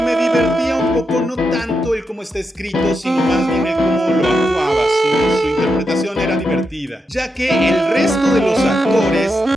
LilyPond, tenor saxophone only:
\new Staff \with { instrumentName = "Tenor saxophone" } { \time 4/4 \key fis \phrygian \tempo 4 = 100 e'4.~ e'16 r2 r16 | r4 c'4 e'4 fis'8. a'16~ | a'4.~ a'16 r2 r16 | r8 e'4 cis'8 a16 c'16 cis'16 a16 e16 g16 a16 cis'16 | }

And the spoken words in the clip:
me divertía un poco, no tanto el cómo está escrito, sino más bien el cómo lo actuaba, su, su interpretación era divertida. Ya que el resto de los actores